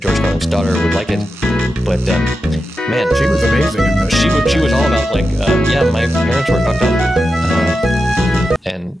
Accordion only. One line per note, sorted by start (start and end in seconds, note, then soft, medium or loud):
2.94 3.10 B4 medium
3.12 3.58 C#5 medium
3.62 3.69 D#5 medium
3.78 3.94 E5 loud
3.95 4.03 E5 loud
4.12 4.44 D#5 medium
4.47 4.62 C#5 medium
4.64 4.81 C#5 medium
4.81 5.12 E5 medium
5.65 5.82 C#5 medium
5.81 5.89 B4 medium
5.98 6.05 C#5 medium
6.14 6.22 E5 medium
6.31 6.66 E5 medium
6.65 6.83 D#5 medium
6.83 7.00 E5 medium
6.99 7.17 F#5 medium
7.16 7.33 G#5 medium
7.32 7.85 E5 medium
7.84 8.36 G#5 loud
8.34 8.50 E5 medium
8.51 8.56 D#5 medium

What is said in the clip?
George Carlin's daughter would like it, but um, man, She was amazing in the. she was she was all about like uh, yeah my parents were fucked up uh, and